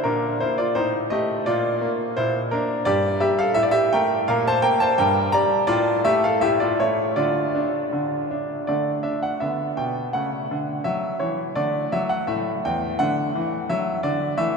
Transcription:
0.04 A#2 D4 A#4
0.40 A#3 E4 C5
0.58 F4 D5
0.75 A2 D#4 C5
1.10 A3 G4 D#5
1.46 A#2 F4 D5
1.81 A#3
2.17 A#2 E4 C5
2.51 A#3 D4 A#4
2.85 G2 G4 D5
3.20 G3 G4 E5
3.39 A4 F5
3.54 A2 E5
3.63 D5
3.71 G4 E5
3.93 A3 A#4 G5
4.28 A#2 A#4 F5
4.47 C5 A5
4.62 A#3 A#4 G5
4.80 C5 A5
4.98 G2 A#4 G5
5.32 G3 D5 A#5
5.67 A2 F4 D5
6.05 A3 G4 E5
6.24 A4 F5
6.41 A2 G4 E5
6.60 F4 D5
6.80 A3 E4 C#5
7.16 D3 F4 D5
7.55 D4
7.93 D3
8.31 D4
8.67 D3 A3 D5
9.03 D4 E5
9.23 F#5
9.40 D3 B3 E5
9.77 B2 G5
10.13 C#3 A3 F#5
10.51 D3
10.84 F#3 E5
11.20 E3 C#5
11.55 D3 A3 D5
11.92 F#3 E5
12.09 F#5
12.27 A2 A3 E5
12.65 E2 G5
12.99 D3 A3 F#5
13.35 E3
13.70 F#3 E5
14.03 D3 D5
14.38 E3 A3 E5

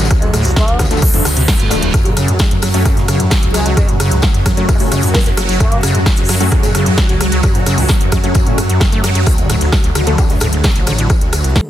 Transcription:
Already playing: F#3 F#4
0.05 snare, tambourine
0.11 D2, kick, cross-stick, closed hi-hat, tambourine
0.22 D2 G2, closed hi-hat
0.34 D2 A2, cross-stick, open hi-hat, tambourine
0.45 C2 D2, closed hi-hat
0.56 D2, kick, cross-stick, snare, closed hi-hat, tambourine
0.68 C2 D2, closed hi-hat
0.79 D2 D3, kick, cross-stick, snare, open hi-hat, tambourine
0.85 snare, tambourine
0.91 D2 D3 F3 A3, snare, closed hi-hat, tambourine
0.97 snare, tambourine
1.02 D2, kick, cross-stick, closed hi-hat, tambourine, reverse cymbal
1.14 F2 G2 D3 F3 A3, closed hi-hat
1.25 D2 D3, cross-stick, snare, open hi-hat, tambourine
1.37 D2 C3, closed hi-hat
1.48 D2, kick, cross-stick, snare, closed hi-hat, tambourine
1.60 D1 G2, snare, closed hi-hat
1.70 D1 D2 D3 F3 A3, cross-stick, snare, open hi-hat, tambourine
1.82 D1 D2, snare, closed hi-hat
1.94 F#2 F#3 F#4, kick, cross-stick, closed hi-hat, tambourine
2.05 F#2 B2, closed hi-hat
2.17 F#2 C#3, cross-stick, open hi-hat, ride, tambourine
2.28 F#2, closed hi-hat
2.39 F3, kick, cross-stick, snare, closed hi-hat, tambourine
2.51 F2 F#2, closed hi-hat
2.62 F#2 F#3, cross-stick, open hi-hat, ride, tambourine
2.74 F#2 F#3 A3 C#4, closed hi-hat
2.85 F#2, kick, cross-stick, closed hi-hat, tambourine
2.97 F#2 B2, snare, open hi-hat
3.08 F#2 C#3, cross-stick, open hi-hat, ride, tambourine
3.20 F#2, closed hi-hat
3.30 F3, kick, cross-stick, snare, closed hi-hat, tambourine
3.42 C#2 F2, closed hi-hat
3.54 C#2 F#3, cross-stick, open hi-hat, ride, tambourine
3.65 C#2 F#3, closed hi-hat
3.77 F#2, kick, cross-stick, closed hi-hat, tambourine
3.88 F#2 B2, closed hi-hat
4.00 F#2 C#3, cross-stick, open hi-hat, ride, tambourine
4.11 C#2 F#2, closed hi-hat
4.22 F3, kick, cross-stick, snare, closed hi-hat, tambourine
4.34 F2 F#2, closed hi-hat
4.46 F#2 F#3, kick, cross-stick, open hi-hat, ride, tambourine
4.57 F#2 F#3 A3 C#4, closed hi-hat
4.69 F#2, kick, cross-stick, closed hi-hat, tambourine
4.80 A2 B2 F#3 A3 C#4, closed hi-hat
4.92 F#2 C#3, cross-stick, open hi-hat, ride, tambourine
5.03 F#2, closed hi-hat
5.14 F3, kick, cross-stick, snare, closed hi-hat, tambourine
5.26 F#1 F2, snare, closed hi-hat
5.37 F#1 F#3, cross-stick, snare, open hi-hat, ride
5.49 F#1 F#3, closed hi-hat
5.60 F#2, kick, cross-stick, closed hi-hat, tambourine
5.72 F#2 B2, closed hi-hat
5.83 F#2 C#3, cross-stick, open hi-hat, ride, tambourine
5.95 F#2, closed hi-hat
6.06 F3, kick, cross-stick, snare, closed hi-hat, tambourine
6.18 F2 F#2, closed hi-hat
6.29 F#2 F#3, cross-stick, snare, open hi-hat, ride, tambourine
6.40 F#2 F#3 A3 C#4, snare, closed hi-hat
6.52 F#2, kick, cross-stick, snare, closed hi-hat, open hi-hat
6.63 F#2 B2, snare, open hi-hat, tambourine
6.75 F#2 C#3, cross-stick, snare, open hi-hat, ride
6.86 F#2, snare, closed hi-hat, open hi-hat
6.97 F3, kick, cross-stick, snare, closed hi-hat, tambourine
7.09 C#2 F2, snare, closed hi-hat
7.21 C#2 F#3, cross-stick, snare, open hi-hat, ride
7.32 C#2 F#3, closed hi-hat
7.43 F#2, kick, cross-stick, closed hi-hat, tambourine
7.55 F#2 B2, closed hi-hat
7.66 F#2 C#3, cross-stick, open hi-hat, ride, tambourine
7.78 C#2 F#2, closed hi-hat
7.88 F3, kick, cross-stick, snare, closed hi-hat, tambourine
8.01 F2 F#2, closed hi-hat
8.12 F#2 F#3, kick, cross-stick, open hi-hat, ride, tambourine
8.24 F#2 F#3 A3 C#4, closed hi-hat
8.35 F#2, kick, cross-stick, closed hi-hat, tambourine
8.46 A2 B2 F#3 A3 C#4, closed hi-hat
8.58 F#2, cross-stick, open hi-hat, ride, tambourine
8.69 F#2, closed hi-hat
8.80 F#1, kick, cross-stick, snare, closed hi-hat, tambourine
8.92 F#2 A3, snare, closed hi-hat
9.04 F#2 F#3, cross-stick, snare, open hi-hat, ride
9.15 F#2 F#3, closed hi-hat
9.26 D2, kick, cross-stick, closed hi-hat, tambourine
9.38 D2 G2, closed hi-hat
9.50 D2 A2, cross-stick, open hi-hat, ride, tambourine
9.61 D1 D2, closed hi-hat
9.72 C3, kick, cross-stick, snare, closed hi-hat, tambourine
9.84 C2 D2, closed hi-hat
9.95 D2 D3, cross-stick, open hi-hat, ride, tambourine
10.07 D2 D3 F3 A3, closed hi-hat
10.18 D2, kick, cross-stick, closed hi-hat, tambourine
10.29 D2 G2, snare, open hi-hat
10.40 D2 A2, cross-stick, open hi-hat, ride, tambourine
10.53 D1 D2, closed hi-hat
10.64 C3, kick, cross-stick, snare, closed hi-hat, tambourine
10.76 A1 C2, closed hi-hat
10.87 A1 D3, cross-stick, open hi-hat, ride, tambourine
10.98 A1 D3, closed hi-hat
11.10 kick, cross-stick, closed hi-hat, tambourine
11.21 D2, closed hi-hat
11.33 D2, cross-stick, open hi-hat, ride, tambourine
11.44 C2, closed hi-hat
11.56 kick, cross-stick, snare, closed hi-hat, tambourine

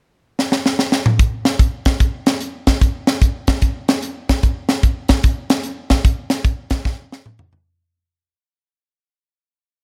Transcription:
0.39 snare
0.52 snare
0.66 snare
0.79 snare
0.92 snare
1.06 mid tom
1.19 kick, closed hi-hat
1.45 snare, closed hi-hat
1.59 kick, closed hi-hat
1.85 kick, snare, closed hi-hat
2.00 kick, closed hi-hat
2.26 snare, closed hi-hat
2.40 closed hi-hat
2.67 kick, snare, closed hi-hat
2.81 kick, closed hi-hat
3.07 snare, closed hi-hat
3.22 kick, closed hi-hat
3.47 kick, snare, closed hi-hat
3.62 kick, closed hi-hat
3.88 snare, closed hi-hat
4.02 closed hi-hat
4.29 kick, snare, closed hi-hat
4.43 kick, closed hi-hat
4.69 snare, closed hi-hat
4.83 kick, closed hi-hat
5.08 kick, snare, closed hi-hat
5.23 kick, closed hi-hat
5.50 snare, closed hi-hat
5.63 closed hi-hat
5.90 kick, snare, closed hi-hat
6.05 kick, closed hi-hat
6.30 snare, closed hi-hat
6.45 kick, closed hi-hat
6.70 kick, snare, closed hi-hat
6.85 kick, snare
7.12 snare
7.26 mid tom
7.39 floor tom
7.53 floor tom

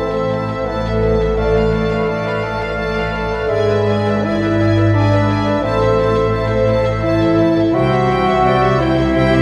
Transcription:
Already playing: A1 A2 C4 E4 A4 C5 E5 A5
0.12 A4 E5
0.30 E4 C5 A5
0.48 A4 E5
0.66 B3 E4 B4 C5 A5
0.83 A4 E5
1.01 C4 E4 C5 A5
1.19 E3 A4 E5
1.37 A2 A3 A4 D5 F5 A5
1.54 D4 A4 B4 F5
1.72 A4 D5 A5
1.90 A4 B4 F5
2.08 A4 D5 A5
2.25 A4 B4 F5
2.42 A4 D5 A5
2.60 A4 B4 F5
2.77 A3 A4 D5 A5
2.96 A4 B4 F5
3.13 D4 A4 D5 A5
3.30 A3 A4 B4 F5
3.48 G#1 G#2 G#3 G#4 D5 E5 G#5
3.66 D4 B4 E5
3.86 G#4 D5 G#5
4.05 B4 E5
4.23 E4 G#4 D5 E5 G#5
4.42 B4 E5
4.60 G#4 D5 G#5
4.76 B4 E5
4.93 D4 G#4 D5 G#5
5.10 B4 E5
5.27 G#4 D5 G#5
5.45 G#3 B4 E5
5.62 A1 A2 C4 E4 C5 E5 A5
5.80 C4 A4 E5
5.96 E4 C5 A5
6.14 A4 C5 E5
6.32 E4 C5 A5
6.48 A4 E5
6.67 E4 C5 A5 C6
6.84 A4 E5
7.02 E4 C5 E5 A5
7.19 A4 E5
7.37 C4 E4 C5 A5
7.55 E3 A4 E5
7.73 C2 C3 E4 F#4 C5 E5 F#5 G5
7.89 C4 G4 E5
8.07 E4 G5
8.11 C5
8.25 G4 C5 E5
8.42 E4 D5 G5
8.47 C5
8.61 G4 E5
8.79 E4 C5 E5 G5 C6
8.96 G4 E5
9.14 E4 C5 E5 G5
9.31 G4 E5

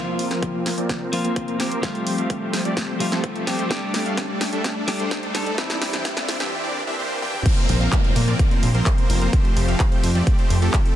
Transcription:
Already playing: F3 A#3 C4 F4 A#4 C5, riser
0.19 open hi-hat
0.31 F3 A#3 C4 A#4 F5, snare, closed hi-hat
0.43 kick, closed hi-hat
0.54 F3 A#3 C4 A#4 C5
0.66 snare, open hi-hat
0.78 F3 A#3 C4 A#4 D5, closed hi-hat
0.89 F3 A#3 C4 A#4 D5, kick, snare, closed hi-hat
1.01 F3 A#3 C4 A#4 C5
1.12 F3 A#3 C4 F4, open hi-hat
1.25 F3 A#3 C4 A#4 C5, closed hi-hat
1.36 kick, closed hi-hat
1.48 F3 A#3 C4 A#4 C5, closed hi-hat
1.59 F3 A#3 C4 G4, snare, open hi-hat
1.71 F3 A#3 C4 A#4 C5, closed hi-hat
1.82 F3 G3 A3 C4 F4 G4 C5, kick, snare, closed hi-hat
1.95 closed hi-hat
2.07 open hi-hat
2.18 F3 A3 C4 G4 F5, closed hi-hat
2.30 kick, closed hi-hat
2.42 F3 A3 C4 G4 C5
2.53 snare, open hi-hat
2.65 F3 A3 C4 G4 D5, closed hi-hat
2.77 F3 A3 C4 G4 D5, kick, snare, closed hi-hat
2.89 F3 A3 C4 G4 C5
2.99 G3 A3 C4 F4, open hi-hat
3.12 F3 A3 C4 G4 A4, snare, closed hi-hat
3.24 kick, closed hi-hat
3.35 F3 A3 C4 G4 A4, closed hi-hat
3.46 G3 A3 C4 G4, snare, open hi-hat
3.59 F3 A3 C4 G4 C5, closed hi-hat
3.69 G3 A3 D4 G4 A4 D5, kick, snare, closed hi-hat
3.94 snare, open hi-hat
4.06 G3 A3 D4 A4 F5, closed hi-hat
4.17 kick, snare, closed hi-hat
4.29 G3 A3 D4 A4 D5
4.41 snare, open hi-hat
4.53 G3 A3 D4 A4 E5, closed hi-hat
4.64 G3 A3 D4 A4 E5, kick, snare, closed hi-hat
4.76 G3 A3 D4 A4 D5
4.87 G3 A3 D4 G4, snare, open hi-hat
5.00 G3 A3 D4 A4 C5, closed hi-hat
5.11 kick, snare, closed hi-hat
5.23 G3 A3 D4 A4 C5, closed hi-hat
5.34 G3 A3 D4 A4, snare, open hi-hat
5.46 G3 A3 D4 A4 D5, closed hi-hat
5.57 E3 G3 C4 D4 E4 G4 D5, kick, snare, closed hi-hat
5.70 snare, closed hi-hat
5.82 snare, open hi-hat
5.93 E3 C4 D4 G4 G5, snare, closed hi-hat
6.05 kick, snare, closed hi-hat
6.17 E3 C4 D4 G4 D5, snare
6.29 snare, open hi-hat
6.40 E3 C4 D4 G4 E5, snare, closed hi-hat
6.52 E3 C4 D4 G4 E5, swell
6.64 E3 C4 D4 G4 D5
6.87 E3 C4 D4 G4 E5
6.99 E3 C4 D4 G4 C5
7.22 E3 C4 D4 G4 G5, high tom
7.34 mid tom
7.46 F3 A#3 C4 A#4 C5, kick, closed hi-hat, crash, downlifter
7.58 closed hi-hat
7.69 A#1, open hi-hat
7.81 F3 A#3 C4 A#4 F5, closed hi-hat
7.92 kick, clap, closed hi-hat
8.04 F3 A#3 C4 A#4 C5, closed hi-hat
8.16 A#2, open hi-hat
8.28 F3 A#3 C4 A#4 D5, closed hi-hat
8.39 F3 A#3 C4 A#4 D5, kick, closed hi-hat
8.51 F3 A#3 C4 A#4 C5, closed hi-hat
8.63 A#1, open hi-hat
8.74 F3 A#3 C4 A#4 C5, closed hi-hat
8.86 kick, clap, closed hi-hat
8.98 F3 A#3 C4 A#4 C5, closed hi-hat
9.10 F1, open hi-hat
9.21 F3 A#3 C4 A#4 C5, closed hi-hat
9.33 F3 A3 C4 G4 C5, kick, closed hi-hat
9.45 closed hi-hat
9.57 F1, open hi-hat
9.68 F3 A3 C4 G4 F5, closed hi-hat
9.80 kick, clap, closed hi-hat
9.92 F3 A3 C4 G4 C5, closed hi-hat
10.03 F2, open hi-hat
10.15 F3 A3 C4 G4 D5
10.27 F3 A3 C4 G4 D5, kick, closed hi-hat
10.39 F3 A3 C4 G4 C5, closed hi-hat
10.50 F1, open hi-hat
10.62 F3 A3 C4 G4 A4, closed hi-hat
10.74 kick, clap, closed hi-hat
10.85 F3 A3 C4 G4 A4, closed hi-hat

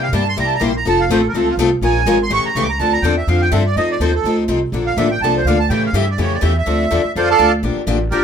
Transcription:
Already playing: C3
0.03 F5
0.13 G2 C3 G3 A#3 E4 G4 A5
0.29 C6
0.37 C2 C3 G3 A#3 E4 G4 A#5
0.46 A5
0.55 A#5
0.60 A#1 C3 G3 A#3 E4 G4 C6
0.77 A#5
0.85 F1 F3 A3 C4 F4 A4 A5
1.01 F5
1.09 A1 F3 A3 C4 F4 A4 C5
1.20 A4
1.29 A#4
1.34 C#2 F3 A3 C4 F4 A4
1.50 F4
1.57 C2 F3 A3 C4 F4 A4
1.81 A#1 F3 G#3 C#4 F4 A#4 G#5
2.06 G#1 F3 G#3 C#4 F4 A#4
2.23 C6
2.30 A1 C#3 E3 A3 C#4 G4 C#6
2.44 A#5, muted upright bass stroke
2.55 C#2 C#3 E3 A3 C#4 G4 C#6
2.63 D6
2.70 A#5
2.79 D2 D3 F3 C4 D4 A4 A5
2.93 A#5
3.02 E2 D3 F3 C4 D4 A4 G5
3.17 E5
3.27 F2 D3 F3 C4 D4 A4 F5
3.42 G5
3.52 G2 D3 F3 C4 D4 A4 E5
3.66 D5
3.76 F2 F3 C4 D#4 A4 D#5
3.91 D5
4.00 D#2 F3 C4 D#4 A4 C5
4.15 A4
4.24 D2 F3 C4 D#4 A4
4.48 C2 F3 C4 D#4 A4
4.72 A#1 D3 F3 A#3 D4 A4
4.86 F5
4.97 A1 D3 F3 A#3 D4 A4 E5
5.11 G5
5.21 C2 D3 F3 A#3 D4 A4 A5
5.37 C5
5.45 D2 D3 F3 A#3 D4 A4 F5
5.59 A5
5.70 A2 C#3 E3 A3 C#4 G4 G5
5.86 F5
5.93 G2 C#3 E3 A3 C#4 G4 E5
6.10 D5
6.18 F2 C#3 E3 A3 C#4 G4 C#5
6.34 D5
6.41 E2 C#3 E3 A3 C#4 G4 E5
6.58 E5
6.66 D2 D3 F3 C4 D4 A4
6.91 E2 D3 F3 C4 D4 A4
7.05 muted upright bass stroke
7.16 F2 D3 F3 C4 D4 F4 A4 C5 D5 F5
7.30 A4 D5 F5 A5
7.38 D2 D3 F3 C4 D4 A4
7.63 A#1 D3 F3 A#3 D4 G4
7.76 muted upright bass stroke
7.87 A1 D3 F3 A#3 D4 G4
8.11 G1 D3 F3 A#3 D4 G4 A#4 D5 G5

